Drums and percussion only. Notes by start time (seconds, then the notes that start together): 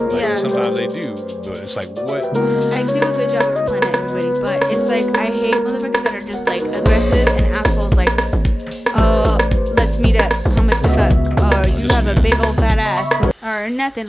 0.10 shaker
0.22 shaker
0.37 shaker
0.49 shaker
0.63 shaker
0.76 shaker
0.90 shaker
1.02 shaker
1.17 shaker
1.29 shaker
1.43 shaker
1.55 shaker
1.70 shaker
1.82 shaker
1.96 shaker
2.08 shaker
2.22 shaker
2.34 shaker
2.50 shaker
2.61 shaker
2.75 shaker
2.88 shaker
3.02 cross-stick, shaker
3.14 shaker
3.29 shaker
3.40 cross-stick, shaker
3.56 shaker
3.67 shaker
3.82 cross-stick, shaker
3.94 cross-stick, shaker
4.08 shaker
4.20 shaker
4.35 shaker
4.47 shaker
4.62 cross-stick, shaker
4.73 shaker
4.87 shaker
5.00 shaker
5.14 cross-stick, shaker
5.26 shaker
5.41 shaker
5.53 cross-stick, shaker
5.68 shaker
5.79 shaker
5.95 cross-stick, shaker
6.06 cross-stick, shaker
6.20 shaker
6.32 shaker
6.47 cross-stick, shaker
6.59 shaker
6.74 shaker
6.86 kick, crash, shaker
7.00 shaker
7.12 open hi-hat, shaker
7.27 cross-stick, shaker
7.39 kick, shaker
7.53 shaker
7.65 cross-stick, open hi-hat, shaker
7.80 shaker
7.92 kick, shaker
8.07 cross-stick, shaker
8.18 cross-stick, open hi-hat, shaker
8.33 shaker
8.45 kick, shaker
8.59 shaker
8.71 open hi-hat, shaker
8.86 cross-stick, shaker
8.98 kick, shaker
9.12 shaker
9.25 open hi-hat, shaker
9.39 cross-stick, shaker
9.51 kick, shaker
9.66 shaker
9.77 cross-stick, open hi-hat, shaker
9.93 shaker
10.04 kick, shaker
10.19 cross-stick, shaker
10.31 cross-stick, open hi-hat, shaker
10.45 shaker
10.57 kick, shaker
10.72 cross-stick, shaker
10.84 open hi-hat, shaker
10.99 shaker
11.10 kick, shaker
11.25 shaker
11.37 open hi-hat, shaker
11.51 cross-stick, shaker
11.63 kick, shaker
11.78 shaker
11.90 cross-stick, open hi-hat, shaker
12.05 shaker
12.17 kick, shaker
12.32 cross-stick, shaker
12.43 cross-stick, open hi-hat, shaker
12.58 shaker
12.70 kick, shaker
12.84 shaker
12.96 open hi-hat, shaker
13.11 cross-stick, shaker
13.23 kick, shaker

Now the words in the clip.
Like, Yeah. sometimes they do, but it's like, what? I do a good job at replying to everybody, but it's like I hate motherfuckers that are just like aggressive and assholes. Like, oh, let's meet up. How much to fuck? Or you just- have a big old fat ass, or nothing.